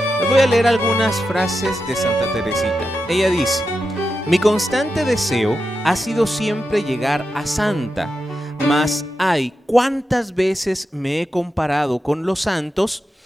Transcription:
Already playing: A2 D5 D6
0.08 A4
0.22 G2 G4 C#5 C#6
0.36 A4 B4 B5
0.50 G4 A4 A5
0.64 A4 B4 B5
0.78 G2 G4 C#5 C#6
0.94 A4
1.07 G4 B4 B5
1.23 A4
1.36 F#2 F#4 A4 A5
1.51 A4
1.65 F#4 B4 B5
1.80 A4
1.93 F#2 F#4 C#5 C#6
2.08 A4
2.22 F#4 D5 D6
2.36 A4
2.51 E2 G4 C#5 C#6
2.65 A4
2.79 G4 A4 A5
2.93 A4 C#5 C#6
3.08 E2 G4 B4 B5
3.24 A4
3.37 G4 C#5 C#6
3.53 A4
3.66 F#2 F#4 F#5
3.82 D4
3.96 F#4 G4 G5
4.10 D4
4.25 F#2 F#4 A4 A5
4.41 D4
4.55 F#4 B4 B5
4.70 D4 G4 G5
4.84 G2 G4 A4 A5
5.00 E4
5.14 G4
5.29 E4 G4 G5
5.44 A2 F#4 A4 F#5
5.60 G4
5.76 A4
5.90 E4 G4 E5
6.06 D3 D4 A4 D5
6.23 F#4
6.39 A4
6.54 F#4
6.70 D3 F#4
7.02 G4
7.33 D3 A4
7.65 B4
7.96 D3 A4
8.29 F#4
8.60 D3 D4 D5

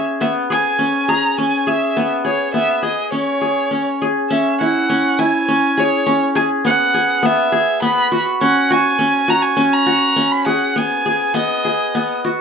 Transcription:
Already playing: C#4 G#4
0.21 B3 E5
0.50 G#4 G#5
0.79 C#4
1.08 G#4 A#5
1.38 C#4 G#5
1.67 G#4 E5
1.97 B3
2.25 G#4 C#5
2.54 B3 E5
2.82 G#4 D#5
3.12 C#4 C#5
3.41 G#4
3.71 C#4
4.02 G#4
4.30 C#4 E5
4.61 E4 F#5
4.90 C#4
5.19 E4 G#5
5.48 C#4
5.77 G#4 C#5
6.06 C#4
6.35 G#4 G#5
6.65 B3 F#5
6.94 G#4
7.23 B3 E5
7.52 G#4
7.82 B3 B5
8.12 F#4
8.41 C#4 F#5
8.71 F#4 G#5
8.99 C#4
9.28 F#4 A#5
9.42 G#5
9.57 C#4
9.73 A#5
9.86 F#4
10.16 C#4
10.32 B5
10.46 G#4 F#5
10.76 B3 G#5
11.06 G#4
11.34 B3 D#5
11.65 G#4
11.95 B3
12.25 F#4

